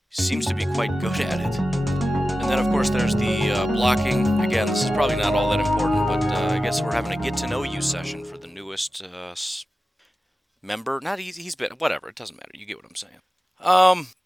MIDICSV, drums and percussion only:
0, 0, Header, 1, 2, 480
1, 0, Start_track
1, 0, Tempo, 560748
1, 159, Time_signature, 4, 2, 24, 8
1, 11701, End_track
2, 0, Start_track
2, 0, Title_t, "Drums"
2, 159, Note_on_c, 9, 42, 58
2, 245, Note_off_c, 9, 42, 0
2, 278, Note_on_c, 9, 42, 32
2, 364, Note_off_c, 9, 42, 0
2, 399, Note_on_c, 9, 77, 42
2, 485, Note_off_c, 9, 77, 0
2, 518, Note_on_c, 9, 42, 46
2, 604, Note_off_c, 9, 42, 0
2, 638, Note_on_c, 9, 42, 59
2, 724, Note_off_c, 9, 42, 0
2, 999, Note_on_c, 9, 42, 46
2, 1085, Note_off_c, 9, 42, 0
2, 1120, Note_on_c, 9, 42, 57
2, 1205, Note_off_c, 9, 42, 0
2, 1240, Note_on_c, 9, 77, 40
2, 1325, Note_off_c, 9, 77, 0
2, 1480, Note_on_c, 9, 42, 50
2, 1566, Note_off_c, 9, 42, 0
2, 1600, Note_on_c, 9, 42, 57
2, 1685, Note_off_c, 9, 42, 0
2, 1721, Note_on_c, 9, 42, 34
2, 1806, Note_off_c, 9, 42, 0
2, 1960, Note_on_c, 9, 42, 48
2, 2046, Note_off_c, 9, 42, 0
2, 2080, Note_on_c, 9, 42, 60
2, 2080, Note_on_c, 9, 77, 41
2, 2165, Note_off_c, 9, 42, 0
2, 2165, Note_off_c, 9, 77, 0
2, 2200, Note_on_c, 9, 42, 34
2, 2286, Note_off_c, 9, 42, 0
2, 2441, Note_on_c, 9, 42, 49
2, 2526, Note_off_c, 9, 42, 0
2, 2560, Note_on_c, 9, 42, 64
2, 2646, Note_off_c, 9, 42, 0
2, 2919, Note_on_c, 9, 42, 50
2, 2919, Note_on_c, 9, 77, 43
2, 3004, Note_off_c, 9, 42, 0
2, 3004, Note_off_c, 9, 77, 0
2, 3039, Note_on_c, 9, 42, 61
2, 3125, Note_off_c, 9, 42, 0
2, 3399, Note_on_c, 9, 42, 51
2, 3484, Note_off_c, 9, 42, 0
2, 3518, Note_on_c, 9, 42, 61
2, 3604, Note_off_c, 9, 42, 0
2, 3638, Note_on_c, 9, 42, 35
2, 3724, Note_off_c, 9, 42, 0
2, 3758, Note_on_c, 9, 77, 43
2, 3844, Note_off_c, 9, 77, 0
2, 3878, Note_on_c, 9, 42, 51
2, 3964, Note_off_c, 9, 42, 0
2, 3998, Note_on_c, 9, 42, 64
2, 4084, Note_off_c, 9, 42, 0
2, 4119, Note_on_c, 9, 42, 35
2, 4204, Note_off_c, 9, 42, 0
2, 4359, Note_on_c, 9, 42, 50
2, 4444, Note_off_c, 9, 42, 0
2, 4478, Note_on_c, 9, 42, 65
2, 4564, Note_off_c, 9, 42, 0
2, 4599, Note_on_c, 9, 77, 42
2, 4685, Note_off_c, 9, 77, 0
2, 4839, Note_on_c, 9, 42, 52
2, 4924, Note_off_c, 9, 42, 0
2, 4958, Note_on_c, 9, 42, 62
2, 5043, Note_off_c, 9, 42, 0
2, 5318, Note_on_c, 9, 42, 51
2, 5404, Note_off_c, 9, 42, 0
2, 5438, Note_on_c, 9, 42, 64
2, 5438, Note_on_c, 9, 77, 42
2, 5524, Note_off_c, 9, 42, 0
2, 5524, Note_off_c, 9, 77, 0
2, 5558, Note_on_c, 9, 42, 36
2, 5643, Note_off_c, 9, 42, 0
2, 5799, Note_on_c, 9, 42, 50
2, 5884, Note_off_c, 9, 42, 0
2, 5918, Note_on_c, 9, 42, 61
2, 6004, Note_off_c, 9, 42, 0
2, 6038, Note_on_c, 9, 42, 35
2, 6124, Note_off_c, 9, 42, 0
2, 6278, Note_on_c, 9, 42, 50
2, 6278, Note_on_c, 9, 77, 41
2, 6363, Note_off_c, 9, 42, 0
2, 6363, Note_off_c, 9, 77, 0
2, 6399, Note_on_c, 9, 42, 63
2, 6484, Note_off_c, 9, 42, 0
2, 6759, Note_on_c, 9, 42, 52
2, 6844, Note_off_c, 9, 42, 0
2, 6878, Note_on_c, 9, 42, 62
2, 6964, Note_off_c, 9, 42, 0
2, 7119, Note_on_c, 9, 77, 41
2, 7205, Note_off_c, 9, 77, 0
2, 7238, Note_on_c, 9, 42, 53
2, 7323, Note_off_c, 9, 42, 0
2, 7358, Note_on_c, 9, 42, 63
2, 7443, Note_off_c, 9, 42, 0
2, 7478, Note_on_c, 9, 42, 36
2, 7564, Note_off_c, 9, 42, 0
2, 7718, Note_on_c, 9, 42, 52
2, 7804, Note_off_c, 9, 42, 0
2, 11701, End_track
0, 0, End_of_file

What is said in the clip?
He seems to be quite good at it. And then, of course, there's the uh, blocking. Again, this is probably not all that important, but uh, I guess we're having a get to know you session for the newest uh, member. Not easy, he's been whatever. It doesn't matter. You get what I'm saying. Um,